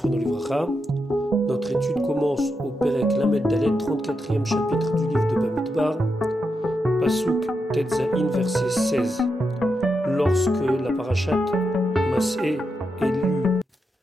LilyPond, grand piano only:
\new Staff \with { instrumentName = "Grand piano" } { \time 4/4 \key cis \minor \tempo 4 = 141 e'8 gis'2 gis'8 b'4 | b'8 cis''2 b'8 cis''4 | e'8 gis'2 gis'8 a'4 | a'8 b'2 a'4 a'8 |
fis'8 a'2 a'8 b'4 | b'8 cis''2 b'8 d''4 | fis'8 gis'2 gis'8 a'4 | a'8 b'2 a'4 a'8 | }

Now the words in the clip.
Livracha. Notre étude commence au Perek Lamed Dalet, 34e chapitre du livre de Bamidbar, Pasuk Tetzain, verset 16. Lorsque la Parashat Mas'e est lue